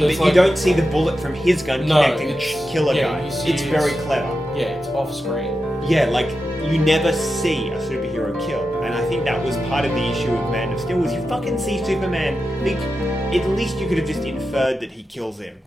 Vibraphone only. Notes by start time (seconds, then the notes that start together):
0.02 E4
0.21 D4
0.41 A#4
0.60 A4
0.79 G4
0.98 A#4
1.18 A4
1.37 G4
1.57 E4
1.76 D4
1.96 A#4
2.15 A#4
2.34 A4
2.54 F4
2.73 A#4
2.92 A4
3.12 F4
3.31 E4
3.50 D4
3.70 A#4
3.89 A4
4.08 F4
4.28 A#4
4.47 A4
4.67 F4
4.86 E4
5.05 D4
5.25 A#4
5.44 A4
5.63 G4
5.82 A#4
6.02 A4
6.21 G4
6.40 E4
6.59 D4
6.79 A#4
6.99 A4
7.18 G4
7.37 A#4
7.56 A4
7.76 G4
7.95 E4
8.15 D4
8.34 A#4
8.54 A4
8.73 F4
8.92 A#4
9.12 A4
9.31 F4
9.50 E4
9.70 D4
9.89 A#4
10.08 A4
10.28 F4
10.47 A#4
10.67 A4
10.86 F4
11.05 E4
11.25 D4
11.44 A#4
11.63 A4
11.82 G4
12.02 A#4
12.21 A4
12.40 G4
12.60 E4
12.79 D4
12.98 A#4
13.18 A4
13.37 G4
13.57 A#4
13.76 A4
13.96 G4
14.15 E4
14.34 D4
14.54 A#4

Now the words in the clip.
So but it's you don't see the bullet from his gun No, connecting it's- kill a yeah, guy. you see it's it's- very clever. Yeah, it's off screen. Yeah, like you never see a superhero kill, and I think that was part of the issue of Man of Steel was you fucking see Superman like. At least you could have just inferred that he kills him.